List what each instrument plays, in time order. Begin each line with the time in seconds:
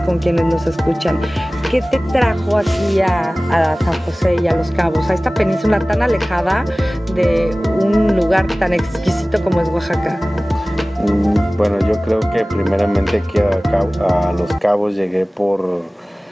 Already playing: analog synth bass D2, tonewheel organ D3 F3 A3 E4, steel-string acoustic guitar D3 E4, flute section D5 E5 A5 E6
0.09 shaker
0.22 steel-string acoustic guitar F3, closed hi-hat, shaker
0.37 analog synth bass D2, tonewheel organ D3 F3 A3 E4, flute A5, kick, shaker
0.50 shaker
0.66 shaker
0.79 tonewheel organ D3 F3 A3 E4, flute G5, kick, cross-stick, closed hi-hat, shaker
0.95 shaker
1.07 analog synth bass D2, tonewheel organ D3 F3 A3 E4, shaker
1.23 cross-stick, shaker
1.36 flute A5, kick, closed hi-hat, shaker
1.52 analog synth bass C2, tonewheel organ D3 F3 A3 E4, shaker
1.65 cross-stick, clap, shaker
1.81 flute F5, shaker
1.93 analog synth bass D2, tonewheel organ D3 F3 A3 E4, steel-string acoustic guitar A3, closed hi-hat, shaker
2.09 flute G5, shaker
2.21 analog synth bass F2, tonewheel organ C3 F3 A3 F4, steel-string acoustic guitar F4, flute section A4 C5 C6 F6, flute F5, kick, shaker
2.38 shaker
2.50 steel-string acoustic guitar A3, closed hi-hat, shaker
2.66 analog synth bass E2, tonewheel organ C3 F3 A3 F4, flute E5, kick, shaker
2.79 shaker
2.95 shaker
3.07 tonewheel organ C3 F3 A3 F4, flute F5, kick, closed hi-hat, shaker
3.23 shaker
3.36 analog synth bass F2, tonewheel organ C3 F3 A3 F4, shaker
3.52 cross-stick, shaker
3.64 flute F5, closed hi-hat, shaker
3.80 analog synth bass E2, tonewheel organ C3 F3 A3 F4, kick, shaker
3.93 cross-stick, clap, shaker
4.09 shaker
4.21 analog synth bass F2, tonewheel organ C3 F3 A3 F4, steel-string acoustic guitar C4, kick, closed hi-hat, shaker
4.38 cross-stick, shaker
4.50 analog synth bass D2, tonewheel organ D3 F3 A3 E4, steel-string acoustic guitar D3 E4, flute section D5 E5 A5 E6, flute F5, kick, shaker
4.66 shaker
4.79 steel-string acoustic guitar F3, closed hi-hat, shaker
4.95 analog synth bass D2, tonewheel organ D3 F3 A3 E4, flute A5, kick, shaker
5.08 shaker
5.23 shaker
5.36 tonewheel organ D3 F3 A3 E4, flute E5, kick, cross-stick, closed hi-hat, shaker
5.52 shaker
5.64 analog synth bass D2, tonewheel organ D3 F3 A3 E4, shaker
5.81 cross-stick, shaker
5.93 flute D5, kick, closed hi-hat, shaker
6.09 analog synth bass C2, tonewheel organ D3 F3 A3 E4, shaker
6.22 cross-stick, clap, shaker
6.38 flute D5, shaker
6.50 analog synth bass D2, tonewheel organ D3 F3 A3 E4, steel-string acoustic guitar A3, closed hi-hat, shaker
6.66 flute C5, shaker
6.79 analog synth bass A1, steel-string acoustic guitar A2 E4, tonewheel organ C3 E3 A3 E4, flute section A4 C5 E5 C6 E6, flute C5, kick, shaker
6.95 shaker
7.07 steel-string acoustic guitar A3, closed hi-hat, shaker
7.23 analog synth bass G1, tonewheel organ C3 E3 A3 E4, flute D5, kick, shaker
7.36 shaker
7.52 shaker
7.64 tonewheel organ C3 E3 A3 E4, flute E5, kick, closed hi-hat, shaker
7.81 shaker
7.93 analog synth bass A1, tonewheel organ C3 E3 A3 E4, flute E5, shaker
8.09 cross-stick, shaker
8.22 closed hi-hat, shaker
8.37 analog synth bass G1, tonewheel organ C3 E3 A3 E4, kick, shaker
8.50 cross-stick, clap, shaker
8.66 shaker
8.79 analog synth bass A1, tonewheel organ C3 E3 A3 E4, steel-string acoustic guitar A#3, kick, cross-stick, closed hi-hat, shaker
8.95 steel-string acoustic guitar C4, cross-stick, shaker
9.07 analog synth bass D2, tonewheel organ D3 F3 A3 E4, steel-string acoustic guitar D3 E4, flute section D5 A5 E6, flute F5, kick, shaker
9.23 shaker
9.36 steel-string acoustic guitar F3, closed hi-hat, shaker
9.52 analog synth bass D2, tonewheel organ D3 F3 A3 E4, flute A5, kick, shaker
9.65 shaker
9.81 shaker
9.93 tonewheel organ D3 F3 A3 E4, flute G5, kick, cross-stick, closed hi-hat, shaker
10.09 shaker
10.21 analog synth bass D2, tonewheel organ D3 F3 A3 E4, shaker
10.38 cross-stick, shaker
10.50 flute A5, kick, closed hi-hat, shaker
10.66 analog synth bass C2, tonewheel organ D3 F3 A3 E4, shaker
10.79 cross-stick, clap, shaker
10.95 flute F5, shaker
11.07 analog synth bass D2, tonewheel organ D3 F3 A3 E4, steel-string acoustic guitar A3, closed hi-hat, shaker
11.23 flute G5, shaker
11.36 analog synth bass F2, tonewheel organ C3 F3 A3 F4, steel-string acoustic guitar F4, flute section A4 C5 C6 F6, flute F5, kick, shaker
11.52 shaker
11.65 steel-string acoustic guitar A3, closed hi-hat, shaker
11.80 analog synth bass E2, tonewheel organ C3 F3 A3 F4, flute E5, kick, shaker
11.93 shaker
12.09 shaker
12.21 tonewheel organ C3 F3 A3 F4, flute F5, kick, closed hi-hat, shaker
12.38 shaker
12.50 analog synth bass F2, tonewheel organ C3 F3 A3 F4, shaker
12.66 cross-stick, shaker
12.79 flute F5, closed hi-hat, shaker
12.95 analog synth bass E2, tonewheel organ C3 F3 A3 F4, kick, shaker
13.08 cross-stick, clap, shaker
13.24 shaker
13.36 analog synth bass F2, tonewheel organ C3 F3 A3 F4, steel-string acoustic guitar C4, kick, closed hi-hat, shaker
13.52 cross-stick, shaker
13.64 analog synth bass D2, tonewheel organ D3 F3 A3 E4, steel-string acoustic guitar D3 E4, flute section D5 E5 A5 E6, flute F5, kick, shaker
13.81 shaker
13.93 steel-string acoustic guitar F3, closed hi-hat, shaker
14.09 analog synth bass D2, tonewheel organ D3 F3 A3 E4, flute A5, kick, shaker
14.22 shaker
14.38 shaker
14.50 tonewheel organ D3 F3 A3 E4, flute G5, kick, cross-stick, closed hi-hat, shaker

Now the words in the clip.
con quienes nos escuchan. ¿Qué te trajo aquí a, a, San José y a Los Cabos, a esta península tan alejada de un lugar tan exquisito como es Oaxaca? Mm, bueno, yo creo que primeramente aquí a, a Los Cabos llegué por,